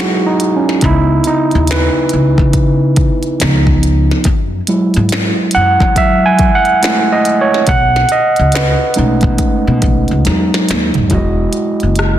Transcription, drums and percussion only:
0.00 finger snap
0.40 closed hi-hat
0.69 snare
0.81 kick, closed hi-hat
1.24 closed hi-hat
1.51 closed hi-hat
1.67 snare, closed hi-hat
1.72 finger snap
2.09 closed hi-hat
2.38 kick
2.53 kick, closed hi-hat
2.96 kick, closed hi-hat
3.23 closed hi-hat
3.40 finger snap, snare, closed hi-hat
3.67 kick
3.83 closed hi-hat
4.11 snare
4.24 kick, closed hi-hat
4.67 closed hi-hat
4.94 closed hi-hat
5.09 snare, closed hi-hat
5.14 finger snap
5.51 closed hi-hat
5.80 kick
5.96 kick, closed hi-hat
6.39 kick, closed hi-hat
6.65 closed hi-hat
6.83 finger snap, snare, closed hi-hat
7.25 closed hi-hat
7.54 snare
7.67 kick, closed hi-hat
7.96 snare
8.09 closed hi-hat
8.36 closed hi-hat
8.52 snare, closed hi-hat
8.57 finger snap
8.94 closed hi-hat
9.21 kick, closed hi-hat
9.38 kick, closed hi-hat
9.82 kick, closed hi-hat
10.08 closed hi-hat
10.25 snare, closed hi-hat
10.54 snare
10.69 snare, closed hi-hat
10.94 closed hi-hat, floor tom
11.10 kick, closed hi-hat
11.53 closed hi-hat
11.80 closed hi-hat
11.96 cross-stick, closed hi-hat

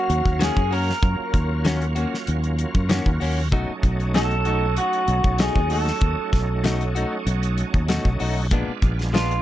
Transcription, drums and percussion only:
0.10 closed hi-hat
0.26 kick, closed hi-hat
0.41 snare, closed hi-hat
0.57 kick, closed hi-hat
0.72 open hi-hat
0.90 snare
1.03 kick, closed hi-hat
1.34 kick, closed hi-hat
1.65 snare, closed hi-hat
1.81 closed hi-hat
1.96 closed hi-hat
2.14 snare
2.27 closed hi-hat
2.44 closed hi-hat
2.59 closed hi-hat
2.75 kick, closed hi-hat
2.89 snare, closed hi-hat
3.06 kick
3.21 open hi-hat
3.52 kick, closed hi-hat
3.83 kick, closed hi-hat
4.00 closed hi-hat
4.14 snare, closed hi-hat
4.31 closed hi-hat
4.45 closed hi-hat
4.77 closed hi-hat
4.93 closed hi-hat
5.08 closed hi-hat
5.24 kick, closed hi-hat
5.38 snare, closed hi-hat
5.55 kick, closed hi-hat
5.70 open hi-hat
5.88 snare
6.01 kick, closed hi-hat
6.33 kick, snare, closed hi-hat
6.64 snare, closed hi-hat
6.81 closed hi-hat
6.96 closed hi-hat
7.27 closed hi-hat
7.43 closed hi-hat
7.58 closed hi-hat
7.74 kick, closed hi-hat
7.88 snare, closed hi-hat
8.05 kick
8.20 open hi-hat
8.51 kick, closed hi-hat
8.82 kick, closed hi-hat
8.99 snare, closed hi-hat
9.14 snare, closed hi-hat
9.31 closed hi-hat

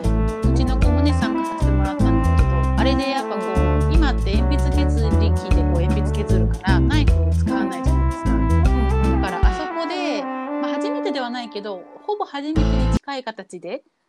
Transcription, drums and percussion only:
0.04 closed hi-hat, cabasa
0.28 closed hi-hat, cabasa
0.43 closed hi-hat, cabasa
0.67 cabasa
0.81 kick, cross-stick, closed hi-hat, cabasa
1.06 closed hi-hat, cabasa
1.21 closed hi-hat, cabasa
1.45 cabasa
1.60 closed hi-hat, cabasa
1.85 cross-stick, closed hi-hat, cabasa
1.99 closed hi-hat, cabasa
2.24 closed hi-hat, cabasa
2.38 kick, cross-stick, closed hi-hat, cabasa
2.63 closed hi-hat, cabasa
2.78 closed hi-hat, cabasa
3.02 cabasa
3.17 closed hi-hat, cabasa
3.41 closed hi-hat, cabasa
3.55 closed hi-hat, cabasa
3.81 cabasa
3.94 kick, cross-stick, closed hi-hat, cabasa
4.18 closed hi-hat, cabasa
4.33 closed hi-hat, cabasa
4.58 cabasa
4.72 closed hi-hat, cabasa
4.97 closed hi-hat, cabasa
5.11 closed hi-hat, cabasa
5.36 cabasa
5.51 kick, cross-stick, closed hi-hat, cabasa
5.75 closed hi-hat, cabasa
5.90 cross-stick, closed hi-hat, cabasa
6.14 cabasa
6.29 closed hi-hat, cabasa
6.54 closed hi-hat, cabasa
6.68 closed hi-hat, cabasa
6.93 cabasa
7.07 kick, cross-stick, closed hi-hat, cabasa
7.32 closed hi-hat, cabasa
7.47 closed hi-hat, cabasa
7.72 cabasa
7.86 closed hi-hat, cabasa
8.11 closed hi-hat, cabasa
8.26 closed hi-hat, cabasa
8.50 cabasa
8.65 kick, cross-stick, closed hi-hat, cabasa
8.89 closed hi-hat, cabasa
9.04 cross-stick, closed hi-hat, cabasa
9.28 cabasa
9.43 kick, crash
12.56 crash
12.79 closed hi-hat

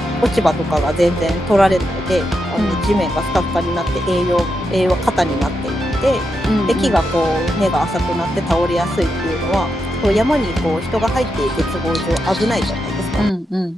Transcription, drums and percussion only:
0.00 closed hi-hat
0.26 kick, snare, closed hi-hat
0.52 closed hi-hat
0.64 closed hi-hat
0.77 kick, closed hi-hat
0.90 closed hi-hat
1.03 closed hi-hat
1.16 snare, closed hi-hat
1.29 kick, snare, closed hi-hat
1.55 closed hi-hat
1.67 closed hi-hat
1.80 kick, closed hi-hat
2.06 closed hi-hat
2.19 closed hi-hat
2.32 kick, snare, closed hi-hat
2.45 closed hi-hat
2.57 closed hi-hat
2.83 kick, closed hi-hat
2.96 closed hi-hat
3.09 closed hi-hat
3.22 snare, closed hi-hat
3.35 kick, snare, closed hi-hat
3.48 closed hi-hat
3.61 closed hi-hat
3.75 closed hi-hat
3.87 kick, closed hi-hat
4.00 closed hi-hat
4.13 closed hi-hat
4.39 kick, snare, closed hi-hat
4.64 closed hi-hat
4.77 closed hi-hat
4.90 kick, closed hi-hat
5.03 closed hi-hat
5.16 closed hi-hat
5.29 snare, closed hi-hat
5.41 kick, snare, closed hi-hat
5.67 closed hi-hat
5.80 closed hi-hat
5.93 kick, closed hi-hat
6.19 closed hi-hat
6.32 closed hi-hat
6.44 kick, snare, closed hi-hat
6.57 closed hi-hat
6.70 closed hi-hat
6.96 kick, crash
7.09 closed hi-hat
7.22 closed hi-hat
7.35 closed hi-hat
7.48 kick, snare, closed hi-hat
7.61 closed hi-hat
7.74 closed hi-hat
7.86 closed hi-hat
7.99 kick, closed hi-hat
8.13 closed hi-hat
8.25 closed hi-hat
8.51 kick, snare, closed hi-hat
8.76 closed hi-hat
8.89 closed hi-hat
9.02 kick, closed hi-hat
9.15 closed hi-hat
9.28 closed hi-hat
9.41 closed hi-hat
9.53 kick, snare, closed hi-hat
9.79 closed hi-hat
9.92 closed hi-hat
10.05 kick, closed hi-hat
10.30 closed hi-hat
10.43 closed hi-hat
10.56 kick, snare, closed hi-hat
10.69 closed hi-hat
10.82 closed hi-hat
11.08 kick, closed hi-hat
11.21 closed hi-hat
11.34 closed hi-hat
11.46 snare, closed hi-hat
11.59 kick, snare, closed hi-hat
11.73 closed hi-hat
11.85 closed hi-hat
11.98 closed hi-hat
12.11 kick, closed hi-hat
12.24 closed hi-hat
12.37 closed hi-hat
12.62 kick, snare, closed hi-hat
12.88 closed hi-hat
13.01 closed hi-hat
13.14 kick, closed hi-hat
13.27 closed hi-hat

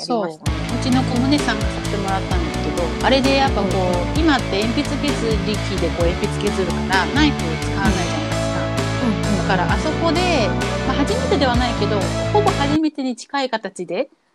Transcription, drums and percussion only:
0.46 kick, ride
0.69 ride
0.92 ride
1.16 ride
1.38 snare, ride
1.61 kick, ride
1.85 ride
2.08 ride
2.31 kick, ride
2.54 ride
2.78 ride
3.01 ride
3.24 snare, ride
3.47 kick, ride
3.71 ride
3.93 ride
4.16 kick, ride
4.39 ride
4.62 ride
4.85 ride
5.08 snare, ride
5.31 kick, ride
5.54 ride
5.78 ride
6.00 kick, ride
6.24 ride
6.47 ride
6.70 ride
6.93 snare, ride
7.16 kick, ride
7.39 ride
7.62 ride
7.85 kick, crash
8.32 crash
8.77 snare, crash
9.23 crash
9.69 kick, crash
10.15 crash
10.61 snare, crash
11.08 crash
11.54 kick, crash
12.01 crash
12.47 snare, crash

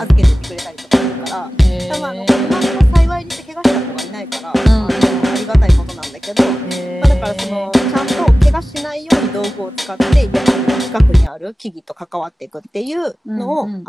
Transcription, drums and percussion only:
0.10 kick
0.23 kick, closed hi-hat
0.44 closed hi-hat
0.58 closed hi-hat
0.78 closed hi-hat
0.91 snare, closed hi-hat
1.26 closed hi-hat
1.59 kick, closed hi-hat
1.80 closed hi-hat
1.93 closed hi-hat
2.28 snare, closed hi-hat
2.50 snare
2.61 snare, closed hi-hat
2.81 kick
2.95 kick, closed hi-hat
3.30 closed hi-hat
3.64 snare, closed hi-hat
3.98 closed hi-hat
4.32 closed hi-hat
4.54 snare
4.66 kick, closed hi-hat
4.89 snare
5.01 snare, closed hi-hat
5.23 snare
5.36 closed hi-hat
5.55 kick
5.69 kick, closed hi-hat
5.89 closed hi-hat
6.03 closed hi-hat
6.23 closed hi-hat
6.37 snare, closed hi-hat
6.71 closed hi-hat
7.04 kick, closed hi-hat
7.25 closed hi-hat
7.39 closed hi-hat
7.74 snare, closed hi-hat
7.95 snare
8.08 snare, closed hi-hat
8.28 kick
8.42 kick, closed hi-hat
8.76 closed hi-hat
9.10 snare, closed hi-hat
9.44 closed hi-hat
9.78 closed hi-hat
10.00 snare
10.12 kick, closed hi-hat
10.34 snare
10.46 snare, closed hi-hat
10.68 snare
10.80 closed hi-hat
11.00 kick
11.14 kick, closed hi-hat

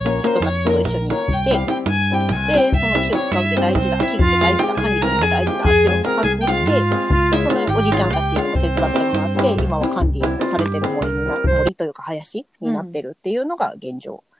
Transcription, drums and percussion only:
0.06 davul high
0.24 davul high
0.42 davul high
0.67 davul high
0.76 davul high
0.85 davul high
1.10 davul high
1.29 davul low
1.51 davul high
1.68 davul high
1.86 davul high
2.21 davul high
2.29 davul high
2.54 davul high
2.72 davul low
2.84 davul high
2.95 davul high
3.13 davul high
3.23 davul high
3.32 davul high
3.45 davul high
3.57 davul high
3.66 davul high
3.75 davul high, davul low
4.00 davul high
4.10 davul high
4.19 davul low
4.41 davul high
4.59 davul high
4.78 davul high
5.02 davul high
5.21 davul high
5.47 davul high
5.65 davul low
5.87 davul high
6.05 davul high
6.23 davul high
6.47 davul high
6.57 davul high
6.67 davul high
6.92 davul high
7.11 davul low
7.33 davul high
7.50 davul high
7.67 davul high
7.92 davul high
8.02 davul high
8.11 davul high
8.36 davul high
8.55 davul low
8.77 davul high
8.87 davul high
8.96 davul high
9.15 davul high
9.39 davul high
9.58 davul high, davul low
9.70 davul high
9.83 davul high
9.93 davul high
10.02 davul low
10.23 davul high
10.41 davul high
10.51 davul high
10.59 davul high
10.72 davul high
10.84 davul high
11.02 davul high
11.36 davul high
11.44 davul low
11.56 davul high

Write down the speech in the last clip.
人たちと一緒にやってでその木を使うって大事だ切るって大事だ管理するって大事だっていう感じにしてでそのおじいちゃんたちにも手伝ってもらって今は管理されてる森にな森というか林になってるっていうのが現状。